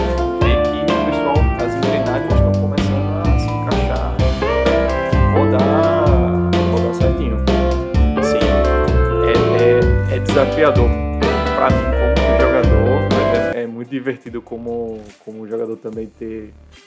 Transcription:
Already playing: upright bass C2, steel-string acoustic guitar C3 F3 A3 C4 F4, upright piano A4 C5 F5 A5
0.18 steel-string acoustic guitar C4 F4, upright piano F5, closed hi-hat
0.40 upright bass D2, steel-string acoustic guitar D3, upright piano F4 D5 E5, pedal steel guitar D5, kick, closed hi-hat
0.65 closed hi-hat
0.88 steel-string acoustic guitar F3 A3 D4 E4, pedal steel guitar C5, snare, closed hi-hat
1.12 pedal steel guitar A#4
1.36 upright bass A1, steel-string acoustic guitar A2, pedal steel guitar G4, kick, closed hi-hat
1.59 pedal steel guitar F4, closed hi-hat
1.83 steel-string acoustic guitar F3 A3 D4 E4, snare, closed hi-hat
2.06 steel-string acoustic guitar D4 E4, upright piano F4 D5 E5, closed hi-hat
2.28 upright bass G1, steel-string acoustic guitar G2, upright piano G4 B4 D5, kick, closed hi-hat
2.54 closed hi-hat
2.77 upright bass G1, steel-string acoustic guitar D3 G3 B3 G4, snare, closed hi-hat
3.24 upright bass A1, steel-string acoustic guitar D3, kick, closed hi-hat
3.48 upright piano B5, closed hi-hat
3.71 upright bass B1, steel-string acoustic guitar D3 G3 B3 G4, upright piano G5, snare, closed hi-hat
3.95 upright piano E5, closed hi-hat
4.19 upright bass C2, steel-string acoustic guitar C3, kick, closed hi-hat, crash
4.42 pedal steel guitar A#4 D5
4.65 steel-string acoustic guitar E3 G3 C4 E4, pedal steel guitar A#4 D5, snare, closed hi-hat
4.88 pedal steel guitar G4 C5, closed hi-hat
5.12 upright bass G1, steel-string acoustic guitar G2, pedal steel guitar G4 C5, kick, closed hi-hat
5.36 pedal steel guitar E4 A4
5.58 steel-string acoustic guitar E3 G3 C4 E4, pedal steel guitar E4 A4, snare, closed hi-hat
5.83 pedal steel guitar F4, closed hi-hat
6.06 upright bass F2, steel-string acoustic guitar F2, kick, closed hi-hat
6.53 steel-string acoustic guitar F3 A3 C4 F4, snare, closed hi-hat
6.77 closed hi-hat
7.01 upright bass C2, steel-string acoustic guitar C3, kick, closed hi-hat
7.47 steel-string acoustic guitar F3 A3 C4 F4, snare, closed hi-hat
7.71 steel-string acoustic guitar C4 F4, closed hi-hat
7.94 upright bass D2, steel-string acoustic guitar D3, kick, closed hi-hat
8.17 pedal steel guitar A4 D5
8.41 upright bass C2, steel-string acoustic guitar D3 A3 C4 F#4, pedal steel guitar A4 D5, snare, closed hi-hat
8.64 pedal steel guitar A4 C5, closed hi-hat
8.88 upright bass B1, steel-string acoustic guitar A2, pedal steel guitar A4 C5, kick, closed hi-hat
9.11 pedal steel guitar F4 A4
9.34 upright bass A1, steel-string acoustic guitar D3 A3 C4 F#4, pedal steel guitar F4 A4, snare, closed hi-hat
9.57 steel-string acoustic guitar C4 F#4, pedal steel guitar B4, closed hi-hat
9.82 upright bass G1, steel-string acoustic guitar G2, kick, closed hi-hat
10.29 steel-string acoustic guitar D3 G3 B3 G4, snare, closed hi-hat
10.52 closed hi-hat
10.76 upright bass D2, steel-string acoustic guitar D3, kick, closed hi-hat
11.22 steel-string acoustic guitar D3 G3 B3 G4, pedal steel guitar B4 E5, snare, closed hi-hat
11.46 pedal steel guitar B4 E5, closed hi-hat
11.69 upright bass C2, steel-string acoustic guitar C3, pedal steel guitar C5 E5, kick, closed hi-hat
11.92 pedal steel guitar A#4 D5
12.16 steel-string acoustic guitar E3 G3 C4 E4, pedal steel guitar A#4 D5, snare, closed hi-hat
12.39 steel-string acoustic guitar C4 E4, pedal steel guitar A#4 D5, closed hi-hat
12.62 upright bass G1, steel-string acoustic guitar G2, pedal steel guitar G4 C5, kick, closed hi-hat
12.86 pedal steel guitar G4 C5
13.10 steel-string acoustic guitar E3 G3 C4 E4, pedal steel guitar G4 C5, snare, closed hi-hat
13.34 pedal steel guitar B4, closed hi-hat

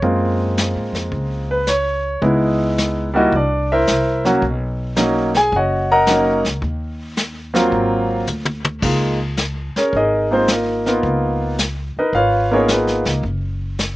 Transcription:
0.02 upright bass F#2, grand piano G#3 A#3 C4 F4, brush sweep, kick
0.58 snare, hi-hat pedal
0.76 upright bass G#2
0.93 upright bass F2, snare
1.12 upright bass C#2, brush sweep, kick
1.51 grand piano B4
1.67 grand piano C#5, snare, hi-hat pedal
2.22 upright bass C#2, grand piano G#3 B3 D#4 E4, brush sweep, kick
2.78 snare, hi-hat pedal
3.14 grand piano G3 A#3 D#4 E4 F#4 D#5
3.32 upright bass C2, grand piano D5, brush sweep, kick
3.37 grand piano D4
3.72 grand piano E4 A#4 C5 E5
3.87 upright bass C2, snare, hi-hat pedal
4.25 grand piano F#3 A#3 C#4 F#4, snare
4.42 upright bass B1, brush sweep, kick
4.96 grand piano F#3 A#3 C#4 D#4, snare, hi-hat pedal
5.34 grand piano G#4 G#5, snare
5.52 upright bass F#1, brush sweep, kick
5.56 grand piano F#4 C#5 D#5 F#5
5.92 grand piano A#4 D#5 F#5 A#5
6.07 grand piano F#3 A#3 C#4 D#4, snare, hi-hat pedal
6.45 upright bass C#2, snare
6.62 upright bass D#2, brush sweep, kick
7.17 snare, hi-hat pedal
7.54 grand piano F#3 A#3 C4 F4, snare
7.72 upright bass G#1, brush sweep, kick
8.27 upright bass D2, hi-hat pedal, high tom
8.45 high tom
8.65 high tom
8.82 upright bass C#2, grand piano G#3 A#3 D#4 F4, brush sweep, kick, crash
9.37 snare, hi-hat pedal
9.76 grand piano C#4 G#4 A#4 C#5, muted upright bass stroke, snare
9.93 upright bass G#1, grand piano D#4 G#4 A#4 D#5, brush sweep, kick
10.31 grand piano G#3 A#3 C4 D#4 F4 C5
10.48 grand piano A#3 D#4 A#4, snare, hi-hat pedal
10.52 grand piano F4
10.86 grand piano A#3 B3 D#4 F4, snare
11.03 upright bass C#2, brush sweep, kick
11.59 snare, hi-hat pedal
11.97 grand piano D#4 A#4 B4 D#5, muted upright bass stroke
12.13 upright bass G#1, grand piano F4 B4 C#5 F5, brush sweep, kick
12.51 grand piano A#3 B3 C#4 D#4 F4 G#4 A#4 C#5
12.68 grand piano B3 F4 G#4 B4, snare, hi-hat pedal
12.87 snare
13.05 upright bass C#2, snare
13.23 upright bass F#1, brush sweep, kick
13.79 snare, hi-hat pedal

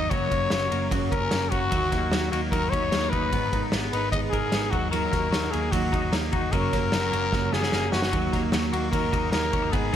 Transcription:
Already playing: clean electric guitar A#3, steel-string acoustic guitar D#4 F#4, trumpet D#5
0.10 picked electric bass F#1, steel-string acoustic guitar F#2 C#3 F#3 A#3 C#4 F#4, trumpet C#5, kick, ride
0.30 picked electric bass F#1, steel-string acoustic guitar F#3 A#3 C#4 F#4, kick, ride
0.49 picked electric bass F#1, steel-string acoustic guitar F#3 A#3 C#4 F#4, snare, ride
0.70 picked electric bass F#1, steel-string acoustic guitar F#3 A#3 C#4 F#4, ride
0.90 picked electric bass F#1, steel-string acoustic guitar F#2 C#3 F#3 A#3 C#4 F#4, kick, ride
1.11 picked electric bass F#1, steel-string acoustic guitar F#3 A#3 C#4 F#4, trumpet A#4, kick, ride
1.31 picked electric bass F#1, steel-string acoustic guitar F#3 A#3 C#4 F#4, snare, ride
1.51 picked electric bass F#1, steel-string acoustic guitar F#3 A#3 C#4 F#4, trumpet F#4, kick, ride
1.72 picked electric bass D#2, steel-string acoustic guitar D#3 F#3 A#3 D#4 F#4, kick, ride
1.91 picked electric bass D#2, steel-string acoustic guitar A#3 D#4 F#4, kick, snare, ride
2.12 picked electric bass D#2, steel-string acoustic guitar F#3 A#3 D#4 F#4, snare, ride
2.31 picked electric bass D#2, steel-string acoustic guitar A#3 D#4 F#4, trumpet F#4, ride
2.51 picked electric bass D#2, steel-string acoustic guitar D#3 F#3 A#3 D#4 F#4, trumpet A#4, kick, ride
2.70 picked electric bass D#2, clean electric guitar C#4, steel-string acoustic guitar D#4 F#4, trumpet C#5, kick, ride
2.75 steel-string acoustic guitar A#3
2.83 clean electric guitar D#4
2.92 picked electric bass D#2, steel-string acoustic guitar F#3 A#3 D#4 F#4, clean electric guitar G#3, snare, ride
3.03 clean electric guitar A#3
3.10 picked electric bass D#2, steel-string acoustic guitar F#4, trumpet B4, kick, ride
3.14 steel-string acoustic guitar A#3 D#4
3.31 picked electric bass G#1, steel-string acoustic guitar G#2 D#3 G#3 B3 D#4 A#4, kick, ride
3.52 picked electric bass G#1, steel-string acoustic guitar G#3 B3 D#4 A#4, kick, ride
3.72 picked electric bass G#1, steel-string acoustic guitar G#3 B3 D#4 A#4, snare, ride
3.92 picked electric bass G#1, steel-string acoustic guitar G#3 B3 D#4 A#4, trumpet B4, ride
4.12 picked electric bass G#1, steel-string acoustic guitar G#2 D#3 G#3 B3 D#4 A#4, trumpet D#5, kick, ride
4.30 picked electric bass G#1, steel-string acoustic guitar B3 D#4 A#4, trumpet G#4, kick, ride
4.35 steel-string acoustic guitar G#3
4.51 picked electric bass G#1, steel-string acoustic guitar G#3 B3 D#4 A#4, snare, ride
4.71 picked electric bass D#2, clean electric guitar F#3, steel-string acoustic guitar D#4 F#4, trumpet F#4, kick, ride
4.75 steel-string acoustic guitar A#3
4.91 steel-string acoustic guitar D#3 F#3 A#3 D#4 F#4, trumpet A#4, ride
5.11 picked electric bass D#2, steel-string acoustic guitar A#3 D#4 F#4, kick, snare, ride
5.30 picked electric bass D#2, steel-string acoustic guitar F#3 A#3 D#4 F#4, snare, ride
5.50 picked electric bass D#2, steel-string acoustic guitar A#3 D#4 F#4, trumpet G#4, ride
5.72 picked electric bass D#2, steel-string acoustic guitar D#3 F#3 A#3 D#4 F#4, trumpet F#4, kick, ride
5.90 picked electric bass D#2, steel-string acoustic guitar A#3 D#4 F#4, kick, ride
6.10 picked electric bass D#2, steel-string acoustic guitar F#3 A#3 D#4 F#4, snare, ride
6.32 picked electric bass D#2, steel-string acoustic guitar A#3 D#4 F#4, trumpet F#4, kick, ride
6.52 picked electric bass F#1, steel-string acoustic guitar F#2 C#3 F#3 A#3 C#4 F#4, trumpet A#4, kick, ride
6.72 picked electric bass F#1, steel-string acoustic guitar F#3 A#3 C#4 F#4, kick, snare, ride
6.91 picked electric bass F#1, steel-string acoustic guitar F#3 A#3 C#4 F#4, snare, ride
7.12 picked electric bass F#1, steel-string acoustic guitar F#3 A#3 C#4 F#4, ride
7.32 picked electric bass F#1, steel-string acoustic guitar F#2 C#3 F#3 A#3 C#4 F#4, kick, snare
7.52 picked electric bass F#1, steel-string acoustic guitar F#3 A#3 C#4 F#4, clean electric guitar B3, trumpet G#4, snare
7.63 clean electric guitar C#4, snare
7.72 picked electric bass F#1, steel-string acoustic guitar F#3 A#3 C#4 F#4, snare
7.91 picked electric bass F#1, steel-string acoustic guitar F#3 A#3 C#4 F#4, trumpet F#4, snare
8.02 snare
8.11 picked electric bass D#2, steel-string acoustic guitar D#3 F#3 A#3 D#4 F#4, vibraphone A#3, kick, ride
8.32 picked electric bass D#2, steel-string acoustic guitar A#3 D#4 F#4, kick, snare, ride
8.52 picked electric bass D#2, steel-string acoustic guitar F#3 A#3 D#4 F#4, snare, ride
8.72 picked electric bass D#2, steel-string acoustic guitar A#3 D#4 F#4, trumpet F#4, ride
8.91 picked electric bass D#2, steel-string acoustic guitar D#3 F#3 A#3 D#4 F#4, trumpet A#4, kick, ride
9.11 picked electric bass D#2, steel-string acoustic guitar A#3 D#4 F#4, kick, ride
9.31 picked electric bass D#2, steel-string acoustic guitar F#3 A#3 D#4 F#4, clean electric guitar G#3, trumpet A#4, snare, ride
9.42 clean electric guitar A#3
9.52 picked electric bass D#2, steel-string acoustic guitar A#3 D#4 F#4, clean electric guitar C#4, kick, ride
9.62 clean electric guitar D#4
9.72 picked electric bass G#1, steel-string acoustic guitar G#2 D#3 G#3 B3 D#4 A#4, vibraphone B3, trumpet G#4, kick, ride

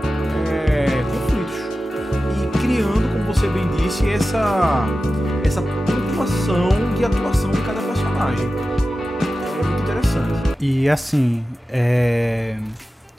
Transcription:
Already playing: tonewheel organ E4 F#4 A4 C#5
0.02 picked electric bass D2, clean electric guitar D3 A3 C#4 F#4, closed hi-hat
0.22 clean electric guitar A3 C#4 F#4
0.46 closed hi-hat
0.67 picked electric bass B1, kick
0.86 clean electric guitar D3 A3 C#4 F#4, snare, closed hi-hat
1.27 picked electric bass A1, clean electric guitar D3 A3 C#4 F#4, kick, closed hi-hat
1.49 clean electric guitar A3 C#4 F#4
1.70 closed hi-hat
1.90 clean electric guitar A3 C#4 F#4
2.12 picked electric bass C#2, clean electric guitar A3 C#4 F#4, closed hi-hat
2.52 picked electric bass D2, clean electric guitar D3 A3 C#4 F#4, snare, closed hi-hat
2.95 picked electric bass A1, clean electric guitar D3 A3 C#4 F#4, kick, closed hi-hat
3.16 clean electric guitar A3 C#4 F#4
3.35 picked electric bass G1, clean electric guitar G3 B3 D4 F#4, analog synth pad G3 F#5 B5 D6, tonewheel organ D4 F#4 A4, kick, closed hi-hat
3.40 tonewheel organ B4
3.78 clean electric guitar G3 B3 D4 F#4, kick, closed hi-hat
4.00 picked electric bass G1, kick
4.20 clean electric guitar G3 B3 D4 F#4, snare, closed hi-hat
4.62 picked electric bass D2, clean electric guitar G3 B3 D4 F#4, closed hi-hat
4.82 clean electric guitar B3 D4 F#4
5.03 picked electric bass D2, closed hi-hat
5.25 clean electric guitar B3 D4 F#4
5.45 picked electric bass G1, kick, closed hi-hat
5.66 clean electric guitar B3 D4 F#4
5.87 picked electric bass A1, clean electric guitar G3 B3 D4 F#4, snare, closed hi-hat
6.29 picked electric bass A1, clean electric guitar G3 B3 D4 F#4, closed hi-hat
6.50 clean electric guitar B3 D4 F#4
6.70 picked electric bass G1, clean electric guitar G3 B3 D4 F#4, kick, closed hi-hat
7.12 clean electric guitar G3 B3 D4 F#4, kick, closed hi-hat
7.34 picked electric bass G1, kick
7.53 clean electric guitar G3 B3 D4 F#4, snare, closed hi-hat
7.94 picked electric bass G1, clean electric guitar G3 B3 D4 F#4, closed hi-hat
8.15 clean electric guitar B3 D4 F#4
8.37 snare, closed hi-hat
8.57 clean electric guitar B3 D4 F#4
8.78 tonewheel organ B5, kick, closed hi-hat
8.99 clean electric guitar B3 D4 F#4, tonewheel organ A5
9.19 clean electric guitar G3 B3 D4 F#4, tonewheel organ G5, snare, closed hi-hat
9.42 tonewheel organ F#5
9.61 picked electric bass G1, clean electric guitar G3 B3 D4 F#4, closed hi-hat
9.82 clean electric guitar B3 D4 F#4
10.02 picked electric bass A1, clean electric guitar A2 E3 G#3 C#4 E4, tonewheel organ C#4 E4 G#4, analog synth pad C#5 E5 G#5 E6, kick, closed hi-hat
10.06 tonewheel organ B4
10.44 clean electric guitar E3 G#3 C#4 E4, kick, closed hi-hat

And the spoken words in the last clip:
é, conflitos e criando, como você bem disse, essa essa pontuação de atuação de cada personagem. É muito interessante. E assim, é,